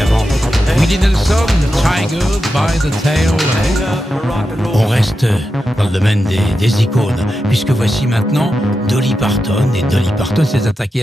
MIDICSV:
0, 0, Header, 1, 5, 480
1, 0, Start_track
1, 0, Key_signature, 5, "minor"
1, 0, Tempo, 476190
1, 65, Time_signature, 4, 2, 24, 8
1, 10808, End_track
2, 0, Start_track
2, 0, Title_t, "Ambient pad"
2, 0, Program_c, 0, 92
2, 0, Note_on_c, 0, 61, 100
2, 0, Note_on_c, 0, 66, 88
2, 0, Note_on_c, 0, 71, 82
2, 0, Note_on_c, 0, 75, 99
2, 3904, Note_off_c, 0, 61, 0
2, 3904, Note_off_c, 0, 66, 0
2, 3904, Note_off_c, 0, 71, 0
2, 3904, Note_off_c, 0, 75, 0
2, 3904, Note_on_c, 0, 56, 92
2, 4052, Note_on_c, 0, 61, 92
2, 4150, Note_on_c, 0, 75, 85
2, 4162, Note_on_c, 0, 66, 76
2, 4261, Note_on_c, 0, 71, 90
2, 10808, Note_off_c, 0, 56, 0
2, 10808, Note_off_c, 0, 61, 0
2, 10808, Note_off_c, 0, 66, 0
2, 10808, Note_off_c, 0, 71, 0
2, 10808, Note_off_c, 0, 75, 0
2, 10808, End_track
3, 0, Start_track
3, 0, Title_t, "Acid bass"
3, 0, Program_c, 1, 38
3, 63, Note_on_c, 1, 44, 83
3, 132, Note_off_c, 1, 44, 0
3, 304, Note_on_c, 1, 49, 76
3, 373, Note_off_c, 1, 49, 0
3, 428, Note_on_c, 1, 47, 103
3, 492, Note_off_c, 1, 47, 0
3, 543, Note_on_c, 1, 44, 84
3, 646, Note_off_c, 1, 44, 0
3, 784, Note_on_c, 1, 44, 105
3, 852, Note_off_c, 1, 44, 0
3, 1023, Note_on_c, 1, 44, 83
3, 1065, Note_off_c, 1, 44, 0
3, 1148, Note_on_c, 1, 44, 98
3, 1244, Note_off_c, 1, 44, 0
3, 1263, Note_on_c, 1, 32, 99
3, 1332, Note_off_c, 1, 32, 0
3, 1503, Note_on_c, 1, 44, 83
3, 1572, Note_off_c, 1, 44, 0
3, 1743, Note_on_c, 1, 49, 77
3, 1812, Note_off_c, 1, 49, 0
3, 1867, Note_on_c, 1, 47, 101
3, 1932, Note_off_c, 1, 47, 0
3, 1984, Note_on_c, 1, 44, 84
3, 2087, Note_off_c, 1, 44, 0
3, 2224, Note_on_c, 1, 44, 98
3, 2293, Note_off_c, 1, 44, 0
3, 2464, Note_on_c, 1, 44, 82
3, 2505, Note_off_c, 1, 44, 0
3, 2588, Note_on_c, 1, 44, 106
3, 2684, Note_off_c, 1, 44, 0
3, 2703, Note_on_c, 1, 32, 105
3, 2772, Note_off_c, 1, 32, 0
3, 2943, Note_on_c, 1, 44, 82
3, 3012, Note_off_c, 1, 44, 0
3, 3182, Note_on_c, 1, 44, 74
3, 3252, Note_off_c, 1, 44, 0
3, 3308, Note_on_c, 1, 42, 76
3, 3404, Note_off_c, 1, 42, 0
3, 3548, Note_on_c, 1, 44, 98
3, 3663, Note_on_c, 1, 56, 75
3, 3679, Note_off_c, 1, 44, 0
3, 3766, Note_off_c, 1, 56, 0
3, 3903, Note_on_c, 1, 44, 79
3, 3972, Note_off_c, 1, 44, 0
3, 4143, Note_on_c, 1, 49, 71
3, 4212, Note_off_c, 1, 49, 0
3, 4267, Note_on_c, 1, 47, 98
3, 4331, Note_off_c, 1, 47, 0
3, 4384, Note_on_c, 1, 44, 79
3, 4487, Note_off_c, 1, 44, 0
3, 4623, Note_on_c, 1, 44, 97
3, 4692, Note_off_c, 1, 44, 0
3, 4863, Note_on_c, 1, 44, 76
3, 4905, Note_off_c, 1, 44, 0
3, 4988, Note_on_c, 1, 44, 96
3, 5084, Note_off_c, 1, 44, 0
3, 5103, Note_on_c, 1, 32, 93
3, 5172, Note_off_c, 1, 32, 0
3, 5343, Note_on_c, 1, 44, 78
3, 5412, Note_off_c, 1, 44, 0
3, 5583, Note_on_c, 1, 49, 73
3, 5652, Note_off_c, 1, 49, 0
3, 5708, Note_on_c, 1, 47, 95
3, 5772, Note_off_c, 1, 47, 0
3, 5823, Note_on_c, 1, 44, 79
3, 5926, Note_off_c, 1, 44, 0
3, 6063, Note_on_c, 1, 44, 97
3, 6132, Note_off_c, 1, 44, 0
3, 6303, Note_on_c, 1, 44, 77
3, 6345, Note_off_c, 1, 44, 0
3, 6428, Note_on_c, 1, 44, 100
3, 6524, Note_off_c, 1, 44, 0
3, 6543, Note_on_c, 1, 32, 97
3, 6612, Note_off_c, 1, 32, 0
3, 6783, Note_on_c, 1, 44, 79
3, 6852, Note_off_c, 1, 44, 0
3, 7024, Note_on_c, 1, 49, 72
3, 7092, Note_off_c, 1, 49, 0
3, 7148, Note_on_c, 1, 47, 93
3, 7212, Note_off_c, 1, 47, 0
3, 7263, Note_on_c, 1, 44, 78
3, 7366, Note_off_c, 1, 44, 0
3, 7504, Note_on_c, 1, 44, 95
3, 7573, Note_off_c, 1, 44, 0
3, 7744, Note_on_c, 1, 44, 79
3, 7785, Note_off_c, 1, 44, 0
3, 7869, Note_on_c, 1, 44, 96
3, 7964, Note_off_c, 1, 44, 0
3, 7984, Note_on_c, 1, 32, 96
3, 8053, Note_off_c, 1, 32, 0
3, 8225, Note_on_c, 1, 44, 78
3, 8293, Note_off_c, 1, 44, 0
3, 8464, Note_on_c, 1, 49, 73
3, 8533, Note_off_c, 1, 49, 0
3, 8589, Note_on_c, 1, 47, 99
3, 8653, Note_off_c, 1, 47, 0
3, 8705, Note_on_c, 1, 44, 77
3, 8808, Note_off_c, 1, 44, 0
3, 8945, Note_on_c, 1, 44, 94
3, 9013, Note_off_c, 1, 44, 0
3, 9185, Note_on_c, 1, 44, 77
3, 9226, Note_off_c, 1, 44, 0
3, 9309, Note_on_c, 1, 44, 94
3, 9404, Note_off_c, 1, 44, 0
3, 9425, Note_on_c, 1, 32, 98
3, 9493, Note_off_c, 1, 32, 0
3, 9664, Note_on_c, 1, 44, 80
3, 9733, Note_off_c, 1, 44, 0
3, 9904, Note_on_c, 1, 49, 71
3, 9973, Note_off_c, 1, 49, 0
3, 10029, Note_on_c, 1, 47, 98
3, 10093, Note_off_c, 1, 47, 0
3, 10145, Note_on_c, 1, 44, 78
3, 10247, Note_off_c, 1, 44, 0
3, 10385, Note_on_c, 1, 44, 99
3, 10453, Note_off_c, 1, 44, 0
3, 10625, Note_on_c, 1, 44, 80
3, 10665, Note_off_c, 1, 44, 0
3, 10749, Note_on_c, 1, 44, 94
3, 10808, Note_off_c, 1, 44, 0
3, 10808, End_track
4, 0, Start_track
4, 0, Title_t, "Sub bass"
4, 0, Program_c, 2, 38
4, 304, Note_on_c, 2, 32, 104
4, 471, Note_off_c, 2, 32, 0
4, 783, Note_on_c, 2, 32, 88
4, 951, Note_off_c, 2, 32, 0
4, 1263, Note_on_c, 2, 39, 94
4, 1431, Note_off_c, 2, 39, 0
4, 1744, Note_on_c, 2, 32, 91
4, 1911, Note_off_c, 2, 32, 0
4, 2223, Note_on_c, 2, 32, 102
4, 2391, Note_off_c, 2, 32, 0
4, 2704, Note_on_c, 2, 32, 86
4, 2871, Note_off_c, 2, 32, 0
4, 3184, Note_on_c, 2, 39, 93
4, 3352, Note_off_c, 2, 39, 0
4, 3664, Note_on_c, 2, 32, 84
4, 3831, Note_off_c, 2, 32, 0
4, 10808, End_track
5, 0, Start_track
5, 0, Title_t, "Drums"
5, 64, Note_on_c, 9, 36, 108
5, 66, Note_on_c, 9, 82, 57
5, 69, Note_on_c, 9, 42, 87
5, 165, Note_off_c, 9, 36, 0
5, 166, Note_off_c, 9, 82, 0
5, 169, Note_off_c, 9, 42, 0
5, 189, Note_on_c, 9, 42, 52
5, 190, Note_on_c, 9, 82, 34
5, 198, Note_off_c, 9, 42, 0
5, 198, Note_on_c, 9, 42, 41
5, 291, Note_off_c, 9, 82, 0
5, 294, Note_off_c, 9, 42, 0
5, 294, Note_on_c, 9, 42, 69
5, 304, Note_on_c, 9, 36, 76
5, 304, Note_on_c, 9, 46, 99
5, 395, Note_off_c, 9, 42, 0
5, 405, Note_off_c, 9, 36, 0
5, 405, Note_off_c, 9, 46, 0
5, 428, Note_on_c, 9, 42, 63
5, 429, Note_on_c, 9, 82, 67
5, 529, Note_off_c, 9, 42, 0
5, 530, Note_off_c, 9, 82, 0
5, 540, Note_on_c, 9, 42, 93
5, 542, Note_on_c, 9, 39, 116
5, 544, Note_on_c, 9, 36, 110
5, 545, Note_on_c, 9, 82, 58
5, 546, Note_on_c, 9, 38, 114
5, 641, Note_off_c, 9, 42, 0
5, 643, Note_off_c, 9, 39, 0
5, 645, Note_off_c, 9, 36, 0
5, 646, Note_off_c, 9, 38, 0
5, 646, Note_off_c, 9, 82, 0
5, 668, Note_on_c, 9, 42, 37
5, 669, Note_on_c, 9, 82, 34
5, 769, Note_off_c, 9, 42, 0
5, 770, Note_off_c, 9, 82, 0
5, 783, Note_on_c, 9, 46, 96
5, 789, Note_on_c, 9, 42, 64
5, 884, Note_off_c, 9, 46, 0
5, 890, Note_off_c, 9, 42, 0
5, 908, Note_on_c, 9, 38, 53
5, 908, Note_on_c, 9, 42, 64
5, 909, Note_on_c, 9, 82, 69
5, 1008, Note_off_c, 9, 42, 0
5, 1009, Note_off_c, 9, 38, 0
5, 1009, Note_off_c, 9, 82, 0
5, 1020, Note_on_c, 9, 42, 83
5, 1024, Note_on_c, 9, 36, 116
5, 1024, Note_on_c, 9, 82, 58
5, 1120, Note_off_c, 9, 42, 0
5, 1124, Note_off_c, 9, 36, 0
5, 1125, Note_off_c, 9, 82, 0
5, 1149, Note_on_c, 9, 82, 35
5, 1250, Note_off_c, 9, 82, 0
5, 1264, Note_on_c, 9, 42, 62
5, 1264, Note_on_c, 9, 46, 100
5, 1365, Note_off_c, 9, 42, 0
5, 1365, Note_off_c, 9, 46, 0
5, 1388, Note_on_c, 9, 42, 66
5, 1389, Note_on_c, 9, 82, 69
5, 1489, Note_off_c, 9, 42, 0
5, 1489, Note_off_c, 9, 82, 0
5, 1501, Note_on_c, 9, 39, 117
5, 1504, Note_on_c, 9, 36, 114
5, 1504, Note_on_c, 9, 82, 59
5, 1505, Note_on_c, 9, 46, 80
5, 1506, Note_on_c, 9, 38, 112
5, 1602, Note_off_c, 9, 39, 0
5, 1605, Note_off_c, 9, 36, 0
5, 1605, Note_off_c, 9, 46, 0
5, 1605, Note_off_c, 9, 82, 0
5, 1607, Note_off_c, 9, 38, 0
5, 1627, Note_on_c, 9, 42, 53
5, 1628, Note_on_c, 9, 82, 34
5, 1728, Note_off_c, 9, 42, 0
5, 1729, Note_off_c, 9, 82, 0
5, 1740, Note_on_c, 9, 42, 68
5, 1743, Note_on_c, 9, 46, 99
5, 1841, Note_off_c, 9, 42, 0
5, 1844, Note_off_c, 9, 46, 0
5, 1868, Note_on_c, 9, 42, 46
5, 1869, Note_on_c, 9, 82, 70
5, 1969, Note_off_c, 9, 42, 0
5, 1970, Note_off_c, 9, 82, 0
5, 1984, Note_on_c, 9, 82, 58
5, 1985, Note_on_c, 9, 42, 78
5, 2085, Note_off_c, 9, 42, 0
5, 2085, Note_off_c, 9, 82, 0
5, 2107, Note_on_c, 9, 42, 54
5, 2108, Note_on_c, 9, 82, 35
5, 2208, Note_off_c, 9, 42, 0
5, 2209, Note_off_c, 9, 82, 0
5, 2219, Note_on_c, 9, 42, 61
5, 2223, Note_on_c, 9, 46, 101
5, 2319, Note_off_c, 9, 42, 0
5, 2323, Note_off_c, 9, 46, 0
5, 2344, Note_on_c, 9, 42, 41
5, 2347, Note_off_c, 9, 42, 0
5, 2347, Note_on_c, 9, 42, 65
5, 2348, Note_on_c, 9, 82, 67
5, 2448, Note_off_c, 9, 42, 0
5, 2449, Note_off_c, 9, 82, 0
5, 2461, Note_on_c, 9, 39, 122
5, 2464, Note_on_c, 9, 82, 58
5, 2466, Note_on_c, 9, 38, 118
5, 2466, Note_on_c, 9, 42, 83
5, 2562, Note_off_c, 9, 39, 0
5, 2565, Note_off_c, 9, 82, 0
5, 2567, Note_off_c, 9, 38, 0
5, 2567, Note_off_c, 9, 42, 0
5, 2587, Note_on_c, 9, 42, 37
5, 2588, Note_on_c, 9, 82, 34
5, 2688, Note_off_c, 9, 42, 0
5, 2689, Note_off_c, 9, 82, 0
5, 2702, Note_on_c, 9, 42, 74
5, 2703, Note_on_c, 9, 46, 99
5, 2802, Note_off_c, 9, 42, 0
5, 2804, Note_off_c, 9, 46, 0
5, 2827, Note_on_c, 9, 42, 68
5, 2827, Note_on_c, 9, 76, 58
5, 2828, Note_on_c, 9, 82, 68
5, 2928, Note_off_c, 9, 42, 0
5, 2928, Note_off_c, 9, 76, 0
5, 2929, Note_off_c, 9, 82, 0
5, 2945, Note_on_c, 9, 38, 95
5, 2945, Note_on_c, 9, 82, 58
5, 2951, Note_on_c, 9, 42, 73
5, 3045, Note_off_c, 9, 38, 0
5, 3045, Note_off_c, 9, 82, 0
5, 3052, Note_off_c, 9, 42, 0
5, 3065, Note_on_c, 9, 42, 84
5, 3069, Note_off_c, 9, 42, 0
5, 3069, Note_on_c, 9, 42, 38
5, 3070, Note_on_c, 9, 82, 35
5, 3073, Note_on_c, 9, 38, 97
5, 3169, Note_off_c, 9, 42, 0
5, 3170, Note_off_c, 9, 82, 0
5, 3173, Note_off_c, 9, 38, 0
5, 3183, Note_on_c, 9, 46, 104
5, 3188, Note_on_c, 9, 42, 70
5, 3284, Note_off_c, 9, 46, 0
5, 3289, Note_off_c, 9, 42, 0
5, 3308, Note_on_c, 9, 42, 71
5, 3309, Note_on_c, 9, 82, 68
5, 3409, Note_off_c, 9, 42, 0
5, 3410, Note_off_c, 9, 82, 0
5, 3422, Note_on_c, 9, 42, 96
5, 3423, Note_on_c, 9, 38, 116
5, 3423, Note_on_c, 9, 39, 121
5, 3425, Note_on_c, 9, 82, 59
5, 3523, Note_off_c, 9, 39, 0
5, 3523, Note_off_c, 9, 42, 0
5, 3524, Note_off_c, 9, 38, 0
5, 3526, Note_off_c, 9, 82, 0
5, 3549, Note_on_c, 9, 42, 53
5, 3550, Note_on_c, 9, 82, 34
5, 3649, Note_off_c, 9, 42, 0
5, 3650, Note_off_c, 9, 82, 0
5, 3660, Note_on_c, 9, 38, 47
5, 3663, Note_on_c, 9, 46, 99
5, 3669, Note_on_c, 9, 42, 70
5, 3761, Note_off_c, 9, 38, 0
5, 3764, Note_off_c, 9, 46, 0
5, 3770, Note_off_c, 9, 42, 0
5, 3788, Note_on_c, 9, 42, 67
5, 3788, Note_on_c, 9, 76, 57
5, 3789, Note_on_c, 9, 82, 68
5, 3889, Note_off_c, 9, 42, 0
5, 3889, Note_off_c, 9, 76, 0
5, 3890, Note_off_c, 9, 82, 0
5, 10808, End_track
0, 0, End_of_file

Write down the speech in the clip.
avant Willie Nelson, Tiger by the Tail. On reste dans le domaine des, icônes, puisque voici maintenant Dolly Parton, et Dolly Parton s'est attaquée